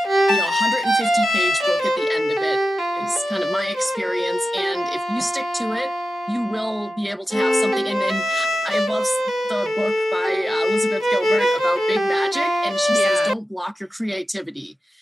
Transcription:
0.07 G4
0.28 A5
0.49 A#5
0.86 G5
1.03 F5
1.23 E5
1.62 D5
1.81 C5
1.99 A4
2.37 G4
2.78 F4
3.16 D5
3.76 C5
3.87 C5
3.94 A#4
4.57 G4
4.78 F4
7.32 C4 A4
7.72 G4
7.92 C5
8.10 E5
8.70 D5
8.89 C5
9.28 B4
9.66 A4
10.24 G4
10.44 A4
11.03 B4
11.23 A4
11.41 B4
11.60 C5
11.78 A4
11.96 G4
12.34 F4
12.71 D5
13.29 C5

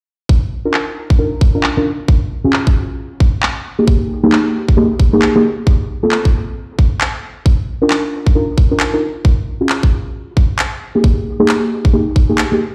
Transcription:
0.29 kick
0.65 D4 D#4 F4 A#4
0.74 clap
1.10 kick
1.19 D4 D#4 F4 A#4
1.41 kick
1.55 D4 D#4 F4 A#4
1.64 clap
1.77 D4 D#4 F4 A#4
2.08 kick
2.44 C#4 F4 F#4 G#4
2.53 clap
2.67 kick
3.20 kick
3.43 clap
3.79 A#3 D#4 G4 G#4
3.88 kick
4.24 A#3 D#4 G4 G#4
4.32 clap
4.68 kick
4.77 A#3 D#4 G4 G#4
5.00 kick
5.13 A#3 D#4 G4 G#4
5.22 clap
5.36 A#3 D#4 G4 G#4
5.67 kick
6.03 A#3 C4 F4 A4
6.12 clap
6.25 kick
6.79 kick
7.01 clap
7.46 kick
7.82 D4 D#4 F4 A#4
7.90 clap
8.27 kick
8.35 D4 D#4 F4 A#4
8.58 kick
8.71 D4 D#4 F4 A#4
8.80 clap
8.94 D4 D#4 F4 A#4
9.25 kick
9.61 C#4 F4 F#4 G#4
9.69 clap
9.83 kick
10.37 kick
10.59 clap
10.95 A#3 D#4 G4 G#4
11.04 kick
11.40 A#3 D#4 G4 G#4
11.49 clap
11.85 kick
11.93 A#3 D#4 G4 G#4
12.16 kick
12.30 A#3 D#4 G4 G#4
12.38 clap
12.52 A#3 D#4 G4 G#4

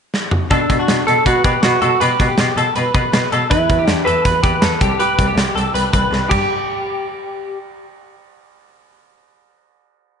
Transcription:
0.14 snare
0.31 mid tom
0.51 B2 D4 A4, kick, closed hi-hat
0.70 B2, kick, closed hi-hat
0.80 F#4
0.88 B2, snare, closed hi-hat
1.07 B2 A4, closed hi-hat
1.26 B2 F#4 B4, kick, closed hi-hat
1.44 B2 G4 B4, kick, closed hi-hat
1.63 B2 F#4, snare, closed hi-hat
1.82 B2 F#4 A4, closed hi-hat
2.00 B2 G4 B4, closed hi-hat
2.20 B2, kick, closed hi-hat
2.29 G4
2.38 B2, snare, closed hi-hat
2.56 B2 A4, closed hi-hat
2.76 B2 B4, closed hi-hat
2.94 B2 B4, kick, closed hi-hat
3.13 B2, snare, closed hi-hat
3.32 B2 A4, closed hi-hat
3.50 E2 E4 B4, kick, closed hi-hat
3.70 E2, kick, closed hi-hat
3.79 G4
3.87 E2 D4, snare, closed hi-hat
4.05 E2 A4 B4, closed hi-hat
4.25 E2 B4, kick, closed hi-hat
4.43 E2 G4 B4, kick, closed hi-hat
4.62 E2 A4, snare, closed hi-hat
4.81 C2 G4, kick, closed hi-hat
4.99 G4 B4, closed hi-hat
5.19 C2, kick, closed hi-hat
5.27 G4
5.36 C2, snare, closed hi-hat
5.55 C2 A4, closed hi-hat
5.74 C2 B4, closed hi-hat
5.93 C2 B4, kick, closed hi-hat
6.11 C2, snare
6.29 G2 G4, kick, crash

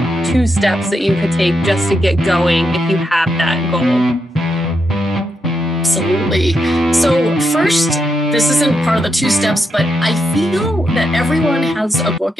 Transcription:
0.04 E2 E3
0.29 E2
0.56 G2 G3
0.85 muted distorted electric guitar stroke
1.09 E2 E3
1.63 G2 G3
1.92 E2
2.18 E2 E3
2.72 E3 E4
2.99 muted distorted electric guitar stroke
3.27 E2 E3
3.81 B2 B3
4.09 muted distorted electric guitar stroke
4.36 E2 E3
4.65 E2
4.90 G2 G3
5.17 muted distorted electric guitar stroke
5.44 E2 E3
5.99 G2 G3
6.27 E2
6.55 E2 E3
7.10 E3 E4
7.38 D3 D4
7.64 E3 E4
7.90 D3 D4
8.70 E2 E3
8.99 E2
9.24 G2 G3
9.52 muted distorted electric guitar stroke
9.79 E2 E3
10.34 G2 G3
10.62 E2
10.88 E2 E3
11.42 E3 E4
11.68 muted distorted electric guitar stroke
11.94 E2 E3

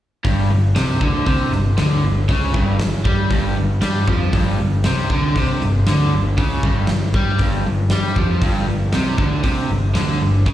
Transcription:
0.25 G1 G2, kick, open hi-hat
0.51 G1 G2
0.76 C2 C3, snare, open hi-hat
1.01 D2 D3, kick
1.26 C2 C3, kick, open hi-hat
1.51 G1 G2, snare
1.78 D2 D3, snare, open hi-hat
2.04 G1 G2
2.29 C#2 C#3, kick, open hi-hat
2.54 G1 G2, kick
2.79 G1 G2, snare, open hi-hat
3.05 G2 G3, kick
3.30 G1 G2, kick, open hi-hat
3.56 G1 G2
3.82 G2 G3, snare, open hi-hat
4.07 F2 F3, kick
4.33 G1 G2, kick, open hi-hat
4.59 G1 G2
4.84 C2 C3, snare, open hi-hat
5.10 D2 D3, kick
5.36 C2 C3, kick, open hi-hat
5.61 G1 G2, snare
5.87 D2 D3, snare, open hi-hat
6.14 G1 G2
6.38 C#2 C#3, kick, open hi-hat
6.63 G1 G2, kick
6.87 G1, snare, open hi-hat
6.91 G2
7.14 G2 G3, kick
7.38 G1 G2, kick, open hi-hat
7.67 G1 G2
7.90 G2 G3, snare, open hi-hat
8.16 F2 F3, kick
8.41 G1 G2, kick, open hi-hat
8.68 G1 G2
8.93 C2 C3, snare, open hi-hat
9.18 D2 D3, kick
9.43 C2 C3, kick, open hi-hat
9.70 G1 G2
9.95 D2 D3, snare, open hi-hat
10.21 G1 G2
10.46 C#2 C#3, kick, open hi-hat

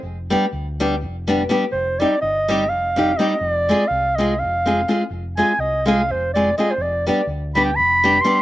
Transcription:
0.03 F1
0.30 G3 B3 D4 G4
0.53 D2
0.80 G3 B3 D4 G4
1.02 F1
1.27 G3 B3 D4 G4
1.49 G3 B3 D4 G4
1.72 F1 C5
1.99 G3 C4 D#4 G4 D5
2.22 G1 D#5
2.48 G3 C4 D#4 G4
2.69 F1 F5
2.96 G3 C4 D#4 G4
3.17 G3 C4 D#4 D#5
3.21 G4
3.38 F1 D#5
3.49 D5
3.69 G#3 C4 F4 G#4
3.88 C2 F5
4.16 G#3 C4 F4 D#5
4.21 G#4
4.39 F1 F5
4.66 G#3 C4 F4 G#4
4.88 G#3 C4 F4 G#4
5.10 F1
5.37 G#3 C4 F4 G#4 G#5
5.59 C2 D#5
5.86 G#3 C4 F4 G#4 F5
6.09 F1 C5
6.34 G#3 C4 F4 G#4 D5
6.58 G#3 C4 F4 G#4 D#5
6.71 C5
6.78 F1
6.82 D5
7.07 G3 B3 D4 G4 D5
7.27 D2
7.55 G3 B3 D4 G4 B5
7.65 G5
7.76 F1 B5
8.04 G3 B3 D4 G4
8.21 G3 B3 D4 C6
8.26 G4

